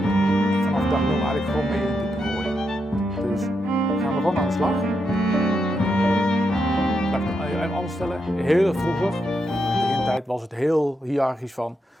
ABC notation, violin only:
X:1
M:6/8
L:1/16
Q:3/8=83
K:Gm
V:1 name="Violin"
B6 c6 | d6 ^f3 g a2 | z6 D6- | D6 ^F6 |
[K:Bb] B6 G6 | F8- F z3 | B3 c d2 g6 |]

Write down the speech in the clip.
vanaf dag nul eigenlijk gewoon mee in het diepe gooien. Dus gaan we gewoon aan de slag. Ehm, laat ik het anders stellen. Heel vroeger, in de begintijd, was het heel hiërarchisch van...